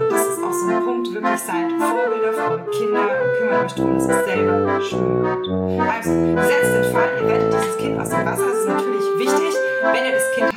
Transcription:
Already playing: clarinet A4
0.10 accordion A3 B3 E4, clarinet G4
0.37 clarinet F4
0.66 accordion A3 C4 F4
1.22 accordion A3 C4 F4
1.51 clarinet E4
1.79 accordion A3 D4 F4
1.95 clarinet B4
2.08 clarinet A4
2.35 accordion A3 D4 F4
2.50 clarinet A4
2.66 clarinet G#4
2.92 accordion G#3 B3 E4
3.09 clarinet C5
3.20 clarinet B4
3.49 accordion G#3 B3 E4
3.77 tuba C2, clarinet E4
4.07 accordion G3 C4 E4, clarinet B4
4.27 clarinet B4
4.34 tuba G2, clarinet A4
4.65 accordion G3 C4 E4, clarinet G4
4.90 tuba B1, clarinet F#4
5.22 accordion F#3 B3 D#4
5.48 tuba F#2
5.77 accordion F#3 B3 D#4
6.05 tuba E2, clarinet E4
6.34 accordion G#3 B3 E4, clarinet B4
6.62 tuba B1
6.93 accordion G#3 B3 E4, clarinet B4
7.20 tuba A1, clarinet A4
7.51 accordion A3 C4 E4
7.79 tuba A1
8.09 tuba B1, accordion A3 C4 E4
8.38 clarinet G4
8.52 clarinet A4
8.66 accordion G3 C4 D4, clarinet G4
9.25 accordion G3 C4 D4, clarinet G4
9.54 clarinet C5
9.81 accordion A3 C4 E4
10.12 clarinet C5
10.40 accordion A3 C4 E4, clarinet C5

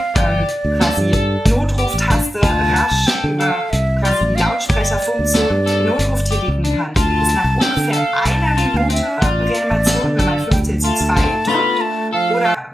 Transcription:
Already playing: flute F5
0.15 fingered electric bass G1, clean electric guitar G4, flute D5, kick, closed hi-hat
0.48 closed hi-hat
0.65 fingered electric bass D2
0.80 clean electric guitar A4, snare, closed hi-hat
0.97 fingered electric bass G2
1.13 clean electric guitar A4, kick, closed hi-hat
1.45 fingered electric bass G1, kick, closed hi-hat
1.78 clean electric guitar G4, closed hi-hat
1.94 fingered electric bass A1
2.10 clean electric guitar D4, kick, closed hi-hat
2.42 fingered electric bass D2, clean electric guitar F4, flute A5, kick, closed hi-hat
2.76 closed hi-hat
2.91 fingered electric bass C2
3.07 clean electric guitar A4, flute G5, snare, closed hi-hat
3.24 fingered electric bass D3
3.39 clean electric guitar A4, flute F5, closed hi-hat
3.70 fingered electric bass C2, flute E5, closed hi-hat
4.02 clean electric guitar F4, flute D5, closed hi-hat
4.21 fingered electric bass A1
4.35 clean electric guitar C4, flute F5, snare, closed hi-hat
4.68 fingered electric bass G1, clean electric guitar G4, flute D5, kick, closed hi-hat
5.02 closed hi-hat
5.19 fingered electric bass D2
5.34 clean electric guitar A4, snare, closed hi-hat
5.50 fingered electric bass G2
5.66 clean electric guitar A4, snare, closed hi-hat
5.99 fingered electric bass G1, closed hi-hat
6.31 clean electric guitar G4, closed hi-hat
6.48 fingered electric bass C#2
6.64 clean electric guitar D4, closed hi-hat
6.96 fingered electric bass D2, clean electric guitar F4, flute A5, kick, closed hi-hat
7.29 closed hi-hat
7.44 fingered electric bass C2
7.60 clean electric guitar A4, flute G5, snare, closed hi-hat
7.77 fingered electric bass D3
7.92 clean electric guitar A4, flute F5, closed hi-hat
8.25 fingered electric bass C2, flute A5, closed hi-hat
8.57 clean electric guitar F4, closed hi-hat
8.74 fingered electric bass D2, flute F5
8.89 clean electric guitar C4, flute E5, closed hi-hat
9.21 fingered electric bass A1, clean electric guitar F4, flute D5, kick, closed hi-hat
9.54 closed hi-hat
9.71 fingered electric bass A1
9.86 clean electric guitar A4, snare, closed hi-hat
10.04 fingered electric bass D3
10.19 clean electric guitar A4, kick, closed hi-hat
10.51 fingered electric bass D2, trombone G3, flute G5, kick, closed hi-hat
10.83 trombone A3, clean electric guitar F4, flute A5, closed hi-hat
11.01 fingered electric bass D2
11.15 trombone A3, clean electric guitar C4, flute A5, kick, snare, closed hi-hat
11.47 hollow-body jazz guitar A3 D4 F4 A4, trombone B3, clean electric guitar F4, flute B5
11.81 trombone A3, flute A5
12.13 trombone F3, clean electric guitar A4, flute F5
12.45 clean electric guitar A4

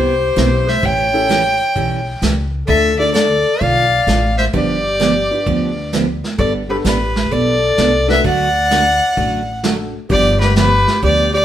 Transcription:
Already playing: upright bass C2, steel-string acoustic guitar C3 G3 B3 E4 G4, clarinet G4, fiddle C5
0.36 upright bass B1, steel-string acoustic guitar C3 G3 B3 E4 G4, upright piano C4 E4 G4 B4, snare, hi-hat pedal
0.68 clarinet C5, fiddle E5, snare
0.82 upright bass A1, steel-string acoustic guitar E3 G3 C#4 E4 A4, clarinet C#5, fiddle G5, brush sweep, kick
1.13 upright piano C#4 E4 G4 A4
1.29 steel-string acoustic guitar E3 G3 C#4 E4 A4, snare, hi-hat pedal
1.76 upright bass B1, steel-string acoustic guitar E3 G3 C#4 E4 A4, brush sweep, kick
2.22 upright bass C#2, steel-string acoustic guitar E3 G3 C#4 E4 A4, snare, hi-hat pedal
2.67 upright bass D2, steel-string acoustic guitar D3 A3 D4 F4 A4, clarinet A4, fiddle E5, brush sweep, kick
2.98 upright piano A3 D4 F4 A4, clarinet A4, fiddle D5
3.13 steel-string acoustic guitar D3 A3 D4 F4 A4, clarinet A4, fiddle D5, snare, hi-hat pedal
3.61 upright bass B1, steel-string acoustic guitar D3 A3 D4 F4 A4, clarinet D5, fiddle F5, brush sweep, kick
4.07 upright bass A1, steel-string acoustic guitar D3 A3 D4 F4 A4, snare, hi-hat pedal
4.38 clarinet C5, fiddle E5, snare
4.53 upright bass G1, steel-string acoustic guitar D3 F3 B3 D4 G4, upright piano B3 D4 F4 G4, clarinet G4, fiddle D5, brush sweep, kick
5.00 steel-string acoustic guitar D3 F3 B3 D4 G4, snare, hi-hat pedal
5.31 upright piano B3 D4 F4 G4
5.46 upright bass D2, steel-string acoustic guitar D3 F3 B3 D4 G4, brush sweep, kick
5.93 steel-string acoustic guitar D3 F3 B3 D4 G4, snare, hi-hat pedal
6.24 snare
6.38 upright bass G1, steel-string acoustic guitar G3 B3 D4 A4, clarinet A4, fiddle D5, brush sweep, kick
6.69 upright piano B3 D4 G4 A4, clarinet G4, fiddle B4
6.85 upright bass A1, steel-string acoustic guitar G3 B3 D4 A4, clarinet G4, fiddle B4, snare, hi-hat pedal
7.16 snare
7.31 upright bass B1, steel-string acoustic guitar G3 B3 D4 A4, clarinet A4, fiddle D5, brush sweep, kick
7.78 upright bass C2, steel-string acoustic guitar G3 B3 D4 A4, snare, hi-hat pedal
8.07 upright piano A3 D4 F#4 A4, clarinet B4, fiddle E5, snare
8.24 upright bass D2, steel-string acoustic guitar D3 F#3 A3 D4 F#4, clarinet D5, fiddle F#5, brush sweep, kick
8.71 steel-string acoustic guitar D3 F#3 A3 D4 F#4, snare, hi-hat pedal
9.17 upright bass A1, steel-string acoustic guitar D3 F#3 A3 D4 F#4, brush sweep, kick
9.63 steel-string acoustic guitar D3 F#3 A3 D4 F#4, upright piano A3 D4 F#4 A4, snare, hi-hat pedal
10.09 upright bass G1, steel-string acoustic guitar D3 F3 B3 D4 G4, upright piano B3 D4 F4 G4, clarinet G4, fiddle D5, brush sweep, kick
10.40 clarinet G4, fiddle B4, snare
10.56 steel-string acoustic guitar D3 F3 B3 D4 G4, clarinet G4, fiddle B4, snare, hi-hat pedal
10.87 snare
11.02 upright bass D2, steel-string acoustic guitar D3 F3 B3 D4 G4, clarinet G4, fiddle D5, brush sweep, kick
11.34 clarinet G4, fiddle D5

